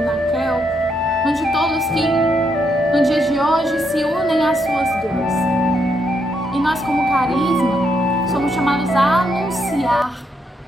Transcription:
Already playing: harp E2 G3 E4 F#4 E5, flute D5
0.35 flute E5
0.89 flute A5
1.44 flute G5
1.89 harp A1 B3 E4
1.95 harp A4 C#5
2.01 flute E5
2.54 flute D5
3.60 flute C#5
3.87 flute D5
4.13 flute E5
4.66 flute G5
5.10 harp B1 B3 D4
5.15 harp F#4 C#5
5.20 flute A5
5.74 flute F#5
6.07 flute G5
6.21 flute A5
6.33 flute C#6
6.44 flute B5
6.51 flute C#6
6.61 flute B5
6.70 flute A5
6.82 flute G5
7.25 harp B1 B3 E4
7.30 harp F#4 C#5, flute C#6
7.59 flute B5
7.84 flute A5
8.27 harp B1 B3 G4
8.33 harp A4 D5
8.37 flute F#5
8.88 flute E5
9.20 flute F#5
9.31 flute G5
9.41 flute A5
9.48 flute B5
9.55 flute A5
9.62 flute G5
9.68 flute E5
9.74 flute F#5
9.83 flute E5
9.90 flute D5

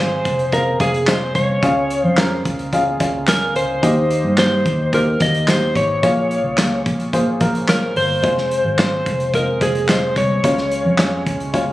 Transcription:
Already playing: fingered electric bass G#1, upright piano C4 F4 G#4 F5 G#5
0.00 lead electric guitar C5
0.25 fingered electric bass F1, kick, closed hi-hat
0.39 closed hi-hat
0.52 upright piano C4 F4 G#4 F5, lead electric guitar A#4, kick, closed hi-hat
0.80 fingered electric bass F1, upright piano C4 F4 G#4 F5, lead electric guitar G#4, kick, closed hi-hat
0.94 closed hi-hat
1.07 upright piano C4 F4 G#4 D#5, lead electric guitar C5, snare, clap, closed hi-hat
1.35 fingered electric bass C2, lead electric guitar C#5, kick, closed hi-hat
1.63 fingered electric bass C#2, upright piano C#3 C#4 F4 G#4 F5, kick, closed hi-hat
1.90 closed hi-hat
2.04 fingered electric bass F2, lead electric guitar C5
2.17 upright piano C#4 F4 G#4 A#4, snare, clap, closed hi-hat
2.45 fingered electric bass C#2, kick, closed hi-hat
2.59 closed hi-hat
2.73 upright piano C#4 F4 G#4 F5, kick, closed hi-hat
3.00 fingered electric bass C#2, upright piano C#4 F4 G#4 F5, kick, closed hi-hat
3.27 upright piano C#4 F4 G#4 G#5, lead electric guitar A#4, snare, clap, closed hi-hat
3.55 fingered electric bass C#2, lead electric guitar C5, closed hi-hat
3.83 fingered electric bass D#2, upright piano D#3 A#3 D#4 G4 D#5, kick, closed hi-hat
4.10 closed hi-hat
4.24 fingered electric bass G2
4.37 upright piano A#3 D#4 G4 C5, lead electric guitar C5, snare, clap, closed hi-hat
4.65 fingered electric bass D#2, kick, closed hi-hat
4.93 upright piano A#3 D#4 G4 C5, lead electric guitar A#4, kick, closed hi-hat
5.20 fingered electric bass D#2, upright piano A#3 D#4 G4 D#5, lead electric guitar D#5, kick, closed hi-hat
5.34 closed hi-hat
5.48 upright piano A#3 D#4 G4 D#5, lead electric guitar C5, snare, clap, closed hi-hat
5.75 fingered electric bass G#1, lead electric guitar C#5, kick, closed hi-hat
6.03 fingered electric bass A#1, upright piano A#2 A#3 F4 G#4 C#5, kick, closed hi-hat
6.31 closed hi-hat
6.44 fingered electric bass C#2
6.58 upright piano A#3 F4 G#4 C#5, snare, clap, closed hi-hat
6.86 fingered electric bass A#1, kick, closed hi-hat
7.00 closed hi-hat
7.13 upright piano A#3 F4 G#4 C5, kick, closed hi-hat
7.40 fingered electric bass A#1, upright piano A#3 F4 G#4 A#4, kick, closed hi-hat
7.55 closed hi-hat
7.68 upright piano A#3 F4 G#4 C#5, lead electric guitar A#4, snare, clap, closed hi-hat
7.96 fingered electric bass G1, lead electric guitar C5, open hi-hat
8.23 fingered electric bass F1, upright piano G#3 C4 F4 C5, kick, closed hi-hat
8.38 snare
8.51 closed hi-hat
8.64 fingered electric bass G#1
8.78 upright piano G#3 C4 F4 C5, lead electric guitar C5, snare, clap, closed hi-hat
9.06 fingered electric bass F1, kick, closed hi-hat
9.20 closed hi-hat
9.34 upright piano G#3 C4 F4 D#5, lead electric guitar A#4, kick, closed hi-hat
9.61 fingered electric bass F1, upright piano G#3 C4 F4 C5, lead electric guitar G#4, kick, closed hi-hat
9.75 closed hi-hat
9.88 upright piano G#3 C4 F4 D#5, lead electric guitar C5, snare, clap, closed hi-hat
10.16 fingered electric bass C2, lead electric guitar C#5, kick, closed hi-hat
10.44 fingered electric bass C#2, upright piano C#3 G#3 C#4 F4 C#5, kick, closed hi-hat
10.57 snare
10.71 closed hi-hat
10.85 fingered electric bass F2
10.98 upright piano G#3 C#4 F4 C#5, snare, clap, closed hi-hat
11.26 fingered electric bass C#2, kick, closed hi-hat
11.40 closed hi-hat
11.53 upright piano G#3 C#4 F4 C#5, kick, closed hi-hat

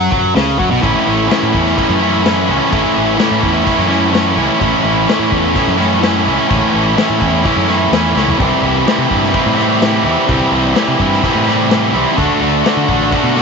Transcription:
Already playing: distorted electric guitar F#3
0.11 fingered electric bass F#2, distorted electric guitar F#3, kick
0.35 fingered electric bass C#2, distorted electric guitar C#3, snare, open hi-hat
0.59 fingered electric bass F#2, distorted electric guitar F#3, kick
0.71 fingered electric bass B1, distorted electric guitar B2
0.81 fingered electric bass A1, distorted electric guitar A2 E3 A3 C#4 E4, kick, crash
1.05 fingered electric bass A1, distorted electric guitar A3 C#4 E4
1.28 distorted electric guitar A2 E3 A3 C#4 E4, snare, crash
1.43 fingered electric bass A2
1.52 fingered electric bass E2, distorted electric guitar A3 C#4 E4, kick
1.67 snare
1.76 distorted electric guitar E3 A3 C#4 E4, kick, crash
1.89 fingered electric bass F#2
1.99 distorted electric guitar A2 E3 A3 C#4 E4
2.23 distorted electric guitar E3 A3 C#4 E4, snare, crash
2.47 fingered electric bass C#2, distorted electric guitar A3 C#4 E4
2.70 fingered electric bass A1, distorted electric guitar A2 E3 A3 C#4 E4, kick, crash
2.94 fingered electric bass A1, distorted electric guitar A3 C#4 E4
3.17 distorted electric guitar A2 E3 A3 C#4 E4, snare, crash
3.31 fingered electric bass A2
3.41 fingered electric bass E2, distorted electric guitar A3 C#4 E4, kick
3.65 distorted electric guitar E3 A3 C#4 E4, kick, crash
3.78 fingered electric bass F#2
3.88 distorted electric guitar A2 E3 A3 C#4 E4, snare
4.12 distorted electric guitar E3 A3 C#4 E4, snare, crash
4.35 fingered electric bass C#2, distorted electric guitar A3 C#4 E4
4.59 fingered electric bass A1, distorted electric guitar A2 E3 A3 C#4 E4, kick, crash
4.83 fingered electric bass A1, distorted electric guitar A3 C#4 E4
5.07 distorted electric guitar A2 E3 A3 C#4 E4, snare, crash
5.19 fingered electric bass A2
5.30 fingered electric bass E2, distorted electric guitar A3 C#4 E4, kick
5.54 distorted electric guitar E3 A3 C#4 E4, kick, crash
5.67 fingered electric bass F#2
5.77 distorted electric guitar A2 E3 A3 C#4 E4, snare
6.00 distorted electric guitar E3 A3 C#4 E4, snare, crash
6.24 fingered electric bass C#2, distorted electric guitar A3 C#4 E4
6.48 fingered electric bass A1, distorted electric guitar A2 E3 A3 C#4 E4, kick, crash
6.72 fingered electric bass A1, distorted electric guitar A3 C#4 E4
6.95 distorted electric guitar A2 E3 A3 C#4 E4, snare, crash
7.10 fingered electric bass A2
7.19 fingered electric bass E2, distorted electric guitar A3 C#4 E4, kick
7.43 distorted electric guitar E3 A3 C#4 E4, kick, crash
7.56 fingered electric bass F#2
7.67 distorted electric guitar A2 E3 A3 C#4 E4, snare
7.91 fingered electric bass E2, distorted electric guitar E3 A3 C#4 E4, snare, crash
8.15 fingered electric bass C#2, distorted electric guitar A3 C#4 E4, snare
8.28 floor tom
8.38 fingered electric bass C2, distorted electric guitar C3 E3 G3 C4 E4, kick, crash
8.62 fingered electric bass C2, distorted electric guitar G3 C4 E4
8.85 distorted electric guitar C3 E3 G3 C4 E4, snare, crash
8.98 fingered electric bass C3
9.09 fingered electric bass G2, distorted electric guitar G3 C4 E4, kick
9.23 snare
9.32 distorted electric guitar E3 G3 C4 E4, kick, crash
9.46 fingered electric bass A2
9.56 distorted electric guitar C3 E3 G3 C4 E4, snare
9.81 distorted electric guitar E3 G3 C4 E4, snare, crash
10.04 fingered electric bass E2, distorted electric guitar G3 C4 E4
10.27 fingered electric bass C2, distorted electric guitar C3 E3 G3 C4 E4, kick, crash
10.51 fingered electric bass C2, distorted electric guitar G3 C4 E4
10.75 distorted electric guitar C3 E3 G3 C4 E4, snare, crash
10.88 fingered electric bass C3
10.99 fingered electric bass G2, distorted electric guitar G3 C4 E4, kick
11.13 snare
11.23 distorted electric guitar E3 G3 C4 E4, kick, crash
11.35 fingered electric bass A2
11.46 distorted electric guitar C3 E3 G3 C4 E4, snare
11.69 distorted electric guitar E3 G3 C4 E4, snare, crash
11.93 fingered electric bass C2, distorted electric guitar G3 C4 E4
12.17 fingered electric bass D2, distorted electric guitar D3 A3 D4 F#4, kick, crash
12.40 fingered electric bass D2, distorted electric guitar A3 D4 F#4
12.64 distorted electric guitar D3 A3 D4 F#4, snare, crash
12.77 fingered electric bass D3
12.88 fingered electric bass A1, distorted electric guitar A3 D4 F#4, kick
13.11 distorted electric guitar D3 A3 D4 F#4, kick, crash
13.23 fingered electric bass B2
13.34 distorted electric guitar D3 A3 D4 F#4, snare

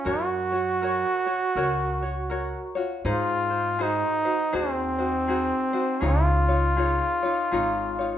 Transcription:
Already playing: trumpet C#4
0.05 upright bass F#2, ukulele F#4 A#4 C#5, trumpet F#4
0.52 ukulele F#4 C#5
0.82 ukulele F#4 A#4 C#5
1.26 ukulele F#4 C#5
1.55 upright bass C#2, ukulele F#4 A#4 C#5
2.02 ukulele F#4 C#5
2.30 ukulele F#4 A#4 C#5
2.75 ukulele F4 F#4 C#5
3.05 upright bass G#2, ukulele D#4 G#4 C5, trumpet F4
3.50 ukulele D#4 C5
3.79 ukulele D#4 F#4 G#4 C5, trumpet D#4
4.25 ukulele D#4 F#4 C5
4.52 upright bass D#2, trumpet C4, ukulele D#4 F#4 G#4 C5
4.98 ukulele D#4 F#4 C5
5.28 ukulele D#4 F#4 G#4 C5
5.73 ukulele D#4 F#4 C5
6.01 upright bass C#2, ukulele D#4 F4 G#4 C#5
6.07 trumpet F4
6.48 ukulele D#4 F4 C#5
6.77 ukulele D#4 F4 G#4 C#5
7.23 ukulele D#4 F4 C#5
7.51 upright bass G#1, ukulele D#4 F4 G#4 C#5
7.99 ukulele D#4 F4 C#5

